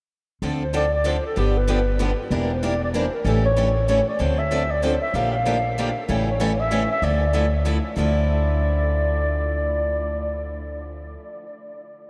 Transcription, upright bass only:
0.42 D2
1.37 G1
2.30 E1
3.25 A1
4.20 D2
5.14 A#1
6.09 A1
7.02 D2
7.97 D2

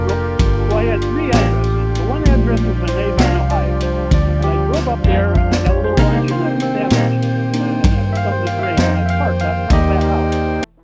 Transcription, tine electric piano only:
Already playing: A#3 F4 A4
0.10 A#4
0.72 F4
1.34 G4
2.25 A3 A#3 F4
2.89 C5
3.21 F5
3.51 D5
3.83 C5
4.14 D5
4.44 G4
5.34 E5 F5
5.54 D5
5.69 C#5
5.84 C5
5.97 A#3 D4 D#4 A#4
6.16 G4
6.31 F4
6.46 C4
6.57 B3
6.62 C4
7.53 A#3 D4 D#4
8.13 E5
8.17 F5
8.32 C5
8.47 F5
8.59 E5
8.63 F5
8.79 C5
8.94 F5
9.06 E5
9.10 F5
9.25 C5
9.41 F5
9.71 A#3 D#4 G4 D5 D#5

